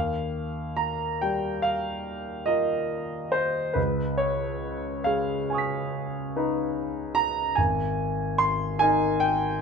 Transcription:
Already playing: D#2 F5
0.76 A#5
1.21 G3 G5
1.62 F5
2.46 F4 A#4 D#5
3.32 C5
3.73 C#2 B4
4.17 C#5
5.04 G#3 F5
5.50 G#5 C#6
5.55 D#6 B6
6.36 D#4 B4
7.15 A#5
7.55 G#1 G#5
8.38 C6
8.79 D#4 A#4 G#5
9.20 G5

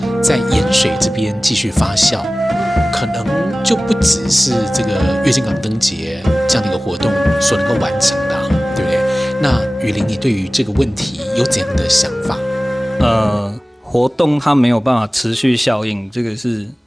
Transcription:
Already playing: C2
0.03 A#3 A#4
0.27 frame drum
0.51 C4 C5, frame drum
0.61 C4
0.67 C4
0.75 C4
0.81 C4
0.90 C4
0.96 C4
1.01 frame drum
1.76 C2 E5, frame drum
1.87 F5
1.94 E5
2.02 F5, frame drum
2.11 E5
2.19 F5
2.24 E4 E5
2.50 F4 F5, frame drum
2.59 G4
2.65 F4
2.76 frame drum
3.26 C#4 C#5, frame drum
3.51 C4 C5
3.76 A#3 A#4
4.01 frame drum
4.25 frame drum
4.51 C4 C5
4.75 frame drum
4.95 E4
5.00 C#4 C#5, frame drum
5.51 frame drum
6.24 C2 C4 C5, frame drum
6.50 C4, frame drum
7.00 C#4 C#5, frame drum
7.08 C#4
7.16 C#4
7.25 C#4, frame drum
7.32 C#4
7.40 C#4
7.48 C#4
7.55 C#4
7.65 C#4
7.75 C5, frame drum
7.80 C4
8.01 C#4 C#5
8.50 C4 C5, frame drum
8.76 frame drum
9.50 frame drum
10.00 frame drum
10.75 C2, frame drum
11.00 frame drum
11.18 C#5
11.23 C5
11.50 frame drum
11.60 C#5
11.65 C5 C#5
11.72 C5, frame drum
12.09 A#4
12.25 frame drum
12.33 C5
13.00 frame drum
13.25 frame drum

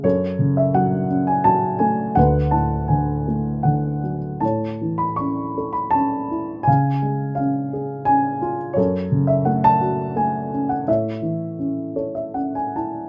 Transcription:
0.03 F#2 A4 C#5
0.39 C#3
0.57 E5
0.74 F#3 F#5
1.09 C#4
1.27 G#5
1.44 F#3 A5
1.79 A3 G#5
2.15 D2 B4 F#5
2.51 A2 A5
2.88 D3 G#5
3.28 A3
3.63 D3 F#5
4.03 F#3
4.40 A2 A5
4.45 C#5
4.81 E3
4.98 B5
5.16 C#4 C#6
5.58 A4
5.73 B5
5.91 A5
5.95 C#4
6.30 E4
6.63 C#3 G#5
6.67 F5
7.02 G#3
7.35 F5
7.39 C#4
7.73 G#4
8.05 C#4 G#5
8.42 F4
8.73 F#2 C#5
8.78 A4
9.12 C#3
9.27 E5
9.45 A3 F#5
9.64 A5
9.81 F#4
10.16 A3 G#5
10.53 C#4
10.69 F#5
10.88 A2 E5
10.92 C#5
11.22 E3
11.59 C#4
11.96 A4 C#5
12.15 E5
12.34 C#4 F#5
12.55 G#5
12.76 E4 A5

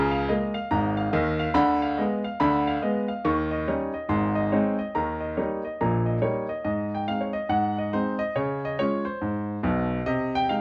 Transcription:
Already playing: C#2 C#3 A#5
0.11 F5
0.29 G#3 A#3 D#5
0.54 F5
0.71 G#1 G#2 A#5
0.97 F5
1.13 D#2 D#3 D#5
1.39 F5
1.54 D2 D3 B5
1.82 F5
1.98 G#3 B3 D#5
2.24 F5
2.40 D2 D3 B5
2.67 F5
2.82 G#3 B3 D#5
3.08 F5
3.25 D#2 D#3 C#6
3.51 D#5
3.68 G3 C#4 D#4 C#5
3.94 D#5
4.09 G#1 G#2 C6
4.35 D#5
4.52 G#3 C4 D#4 C#5
4.79 D#5
4.95 D#2 D#3 A#5
5.21 D#5
5.37 G3 A#3 D#4 C#5
5.65 D#5
5.81 A#1 A#2 A#5
6.06 D#5
6.22 G3 A#3 D#4 C#5
6.49 D#5
6.64 G#2 D#5
6.95 G5
7.08 G#3 C4 D#4 F5
7.21 C#5
7.33 D#5
7.49 G#2 F#5
7.78 D#5
7.93 G#3 C4 D#4 C5
8.19 D#5
8.36 C#3 C#5
8.65 D#5
8.79 G#3 C#4 F4 C#5
9.05 C5
9.21 G#2
9.63 B1 B2
10.06 C3 D#5
10.35 G5
10.49 G#3 D#4 F5

